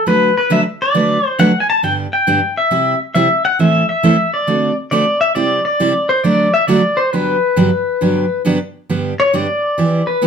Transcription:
0.06 0.29 D3 soft
0.06 0.29 F#3 medium
0.06 0.29 A3 medium
0.06 0.29 D4 medium
0.06 0.29 F#4 medium
0.06 0.30 B4 medium
0.06 0.34 B4 loud
0.38 0.51 B4 medium
0.50 0.62 D3 medium
0.50 0.62 F#3 medium
0.50 0.62 A3 medium
0.50 0.62 D4 medium
0.50 0.63 F#4 medium
0.50 0.63 B4 medium
0.50 0.60 E5 loud
0.82 1.27 D5 loud
0.94 1.17 D3 medium
0.94 1.17 F#3 medium
0.94 1.17 A3 medium
0.94 1.17 D4 medium
0.94 1.18 F#4 medium
0.94 1.18 B4 medium
1.27 1.41 C5 loud
1.39 1.51 D3 medium
1.39 1.51 F#3 medium
1.39 1.51 A3 medium
1.39 1.51 D4 medium
1.39 1.51 F#4 medium
1.39 1.51 B4 medium
1.39 1.60 F#5 medium
1.60 1.68 G#5 medium
1.70 1.82 A5 loud
1.83 2.06 G2 medium
1.83 2.06 D3 medium
1.83 2.06 G3 medium
1.83 2.06 B3 medium
1.83 2.06 D4 medium
1.83 2.06 G4 medium
1.83 1.92 G5 loud
2.13 2.58 G5 medium
2.27 2.39 G2 medium
2.27 2.39 D3 medium
2.27 2.39 G3 medium
2.27 2.39 B3 medium
2.27 2.39 D4 medium
2.27 2.39 G4 medium
2.57 2.98 E5 medium
2.71 2.94 C3 medium
2.71 2.94 G3 medium
2.71 2.94 C4 medium
2.71 2.94 E4 medium
2.71 2.94 G4 medium
3.15 3.27 C3 medium
3.15 3.27 G3 medium
3.15 3.27 C4 medium
3.15 3.28 E4 medium
3.15 3.28 G4 medium
3.15 3.42 E5 medium
3.45 3.60 F#5 loud
3.59 3.82 A2 medium
3.59 3.82 E3 medium
3.59 3.82 A3 medium
3.59 3.82 C4 medium
3.59 3.83 E4 medium
3.59 3.83 A4 medium
3.59 3.88 E5 loud
3.89 4.30 E5 medium
4.03 4.15 A2 medium
4.03 4.16 E3 medium
4.03 4.16 A3 medium
4.03 4.16 C4 medium
4.03 4.16 E4 medium
4.03 4.16 A4 medium
4.34 4.74 D5 medium
4.47 4.70 D3 medium
4.47 4.70 A3 medium
4.47 4.71 C4 medium
4.47 4.71 F#4 medium
4.47 4.71 A4 medium
4.91 5.04 D3 medium
4.91 5.04 A3 medium
4.91 5.04 C4 medium
4.91 5.04 F#4 medium
4.91 5.04 A4 medium
4.91 5.20 D5 medium
5.21 5.35 E5 loud
5.35 5.58 C3 medium
5.35 5.59 G3 medium
5.35 5.59 C4 medium
5.35 5.59 E4 medium
5.35 5.59 G4 medium
5.35 5.63 D5 loud
5.65 6.06 D5 loud
5.80 5.92 C3 medium
5.80 5.92 G3 medium
5.80 5.92 C4 medium
5.80 5.93 E4 medium
5.80 5.93 G4 medium
6.09 6.25 C5 medium
6.23 6.47 D3 medium
6.23 6.47 F#3 medium
6.23 6.47 A3 medium
6.23 6.47 D4 medium
6.23 6.48 F#4 medium
6.23 6.53 D5 medium
6.54 6.67 E5 medium
6.67 6.80 D3 medium
6.67 6.81 F#3 medium
6.67 6.81 A3 medium
6.67 6.81 D4 medium
6.67 6.81 F#4 medium
6.67 6.98 D5 medium
6.97 7.12 C5 medium
7.13 7.36 G2 medium
7.13 7.36 D3 medium
7.13 7.36 F#3 medium
7.13 7.36 B3 medium
7.13 7.36 D4 medium
7.13 7.36 G4 medium
7.13 8.41 B4 medium
7.56 7.69 G2 medium
7.56 7.69 D3 medium
7.56 7.69 F#3 medium
7.56 7.69 B3 medium
7.56 7.69 D4 medium
7.56 7.69 G4 medium
8.01 8.24 G2 medium
8.01 8.24 D3 medium
8.01 8.24 F#3 medium
8.01 8.24 B3 medium
8.01 8.25 D4 medium
8.01 8.25 G4 medium
8.45 8.57 G2 medium
8.45 8.57 D3 medium
8.45 8.58 F#3 medium
8.45 8.58 B3 medium
8.45 8.58 D4 medium
8.45 8.58 G4 medium
8.89 9.13 G2 medium
8.89 9.13 D3 medium
8.89 9.13 G3 medium
8.89 9.13 B3 medium
8.89 9.13 D4 medium
8.89 9.13 G4 medium
9.20 9.34 C#5 medium
9.33 9.46 G2 medium
9.33 9.46 D3 medium
9.33 9.46 G3 medium
9.33 9.46 B3 medium
9.33 9.46 D4 medium
9.33 9.46 G4 medium
9.33 10.05 D5 medium
9.78 10.01 E3 medium
9.78 10.01 B3 medium
9.78 10.01 E4 medium
9.78 10.01 G4 medium
10.07 10.26 B4 medium
10.22 10.26 E3 medium
10.22 10.26 B3 medium
10.22 10.26 E4 medium
10.22 10.26 G4 medium

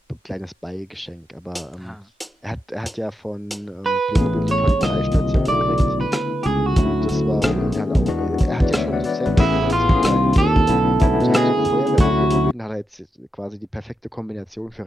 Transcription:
1.55 closed hi-hat soft
2.20 closed hi-hat soft
2.86 closed hi-hat soft
3.51 closed hi-hat soft
3.86 4.51 B4 medium
4.15 4.63 A1 medium
4.15 4.81 E3 medium
4.15 4.81 A3 medium
4.15 4.82 B3 medium
4.15 4.82 C#4 medium
4.15 4.82 G#4 medium
4.15 kick medium
4.15 closed hi-hat medium
4.48 4.83 C#5 medium
4.48 closed hi-hat medium
4.68 muted fretless electric bass stroke soft
4.68 kick medium
4.68 closed hi-hat soft
4.81 5.10 C2 medium
4.81 5.40 D3 medium
4.81 5.39 D#3 medium
4.81 5.39 A#3 medium
4.81 5.40 C4 medium
4.81 5.40 F4 medium
4.81 5.48 D#5 medium
4.81 cross-stick medium
4.81 closed hi-hat medium
5.12 5.32 C2 medium
5.12 kick medium
5.12 closed hi-hat soft
5.34 5.45 C3 medium
5.34 kick medium
5.45 6.04 B1 medium
5.45 6.62 C#3 medium
5.45 6.61 D3 medium
5.45 6.61 A3 medium
5.45 6.62 B3 medium
5.45 6.62 E4 medium
5.45 6.00 D5 medium
5.45 closed hi-hat medium
5.78 kick medium
5.78 closed hi-hat medium
6.01 6.43 B4 medium
6.12 cross-stick loud
6.12 closed hi-hat medium
6.43 6.74 C#2 medium
6.43 6.45 G4 soft
6.43 6.66 G#4 medium
6.43 closed hi-hat soft
6.66 7.30 F#4 medium
6.76 7.06 D2 medium
6.76 7.41 D3 medium
6.76 6.85 F3 soft
6.76 7.41 A3 medium
6.76 7.42 C#4 medium
6.76 7.43 E4 medium
6.76 kick medium
6.76 closed hi-hat medium
6.84 7.46 F#3 medium
7.09 7.39 D2 medium
7.09 closed hi-hat medium
7.42 7.71 B1 medium
7.42 7.50 D3 medium
7.42 8.00 A3 medium
7.42 8.00 B3 medium
7.42 8.01 C#4 medium
7.42 8.01 G#4 medium
7.42 cross-stick medium
7.42 closed hi-hat medium
7.49 8.03 D#3 medium
7.72 muted fretless electric bass stroke soft
7.72 closed hi-hat soft
7.95 8.06 B1 medium
7.95 kick medium
7.95 closed hi-hat soft
8.06 8.36 E2 medium
8.06 9.22 E3 medium
8.06 9.22 G#3 medium
8.06 9.22 B3 medium
8.06 9.22 D4 medium
8.06 9.23 F#4 medium
8.06 closed hi-hat medium
8.38 8.59 C#5 medium
8.38 kick medium
8.38 closed hi-hat soft
8.60 8.73 E2 medium
8.60 8.72 B4 medium
8.60 8.72 D5 medium
8.60 kick medium
8.73 9.02 D2 medium
8.73 8.92 C#5 soft
8.73 8.92 E5 medium
8.73 cross-stick loud
8.73 closed hi-hat medium
8.93 9.04 D5 medium
8.93 9.04 F#5 medium
9.04 9.25 B4 soft
9.04 9.24 D5 medium
9.04 closed hi-hat soft
9.26 9.37 G#1 medium
9.26 9.38 G#4 soft
9.26 9.56 B4 medium
9.26 closed hi-hat soft
9.37 9.95 A1 loud
9.37 9.81 E3 medium
9.37 9.82 A3 medium
9.37 9.82 B3 medium
9.37 9.82 C#4 medium
9.37 9.72 E4 medium
9.37 9.82 G#4 medium
9.37 kick loud
9.37 crash medium
9.70 10.38 F4 medium
9.70 closed hi-hat medium
9.89 10.02 E3 medium
9.89 10.03 A3 medium
9.89 10.03 B3 medium
9.89 10.03 C#4 medium
9.89 10.03 G#4 medium
9.89 kick medium
10.02 10.32 C2 medium
10.02 10.60 D#3 medium
10.02 10.61 A#3 medium
10.02 10.61 C4 medium
10.02 10.61 D4 medium
10.02 10.61 F4 medium
10.02 cross-stick loud
10.02 closed hi-hat medium
10.33 10.65 D#2 medium
10.33 kick medium
10.33 closed hi-hat medium
10.38 11.35 A4 loud
10.56 kick medium
10.67 10.97 B1 loud
10.67 10.97 D3 medium
10.67 10.97 A3 medium
10.67 10.97 B3 medium
10.67 10.97 C#4 medium
10.67 10.98 E4 medium
10.67 closed hi-hat medium
11.00 11.19 B1 medium
11.00 11.87 D3 medium
11.00 11.88 A3 medium
11.00 11.88 B3 medium
11.00 11.88 C#4 medium
11.00 11.88 E4 medium
11.00 kick medium
11.00 closed hi-hat medium
11.20 11.50 B2 medium
11.20 closed hi-hat soft
11.34 12.00 G#4 medium
11.34 cross-stick loud
11.34 closed hi-hat medium
11.65 closed hi-hat medium
11.87 closed hi-hat soft
11.98 12.51 D2 loud
11.98 12.42 D3 medium
11.98 12.43 F#3 medium
11.98 12.43 A3 medium
11.98 12.43 C#4 medium
11.98 12.43 E4 medium
11.98 12.51 F#4 medium
11.98 kick loud
11.98 closed hi-hat medium
12.31 closed hi-hat medium

